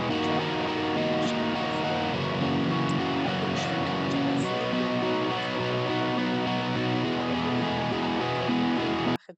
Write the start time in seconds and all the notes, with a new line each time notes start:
0.10 D#3 A#3 D#4 F#4
0.39 D#3 A#3 D#4 F#4
0.68 D#3 A#3 D#4 F#4
0.96 D#3 A#3 D#4 F#4
1.25 D#3 A#3 D#4 F#4
1.54 D#3 A#3 D#4 F#4
1.84 D#3 A#3 D#4 F#4
2.13 F#2 C#3 E3 A#3 C#4 F#4
2.41 F#2 C#3 E3 A#3 C#4 F#4
2.69 F#2 C#3 E3 A#3 C#4 F#4
2.98 F#2 C#3 E3 A#3 C#4 F#4
3.27 F#2 C#3 E3 A#3 C#4 F#4
3.57 F#2 C#3 E3 A#3 C#4 F#4
3.85 F#2 C#3 E3 A#3 C#4 F#4
4.14 F#2 C#3 E3 A#3 C#4 F#4
4.43 B2 F#3 B3 D#4 F#4
4.72 B2 F#3 B3 D#4 F#4
5.02 B2 F#3 B3 D#4 F#4
5.30 B2 F#3 B3 D#4 F#4
5.59 B2 F#3 B3 D#4 F#4
5.88 B2 F#3 B3 D#4 F#4
6.17 B2 F#3 B3 D#4 F#4
6.46 B2 F#3 B3 D#4 F#4
6.75 B2 F#3 B3 D#4 F#4
7.04 E2 B2 E3 G#3 B3 G#4
7.32 E2 B2 E3 G#3 B3 G#4
7.61 E2 B2 E3 G#3 B3 G#4
7.91 E2 B2 E3 G#3 B3 G#4
8.20 E2 B2 E3 G#3 B3 G#4
8.48 E2 B2 E3 G#3 B3 G#4
8.78 E2 B2 E3 G#3 B3 G#4
9.06 E2 B2 E3 G#3 B3 G#4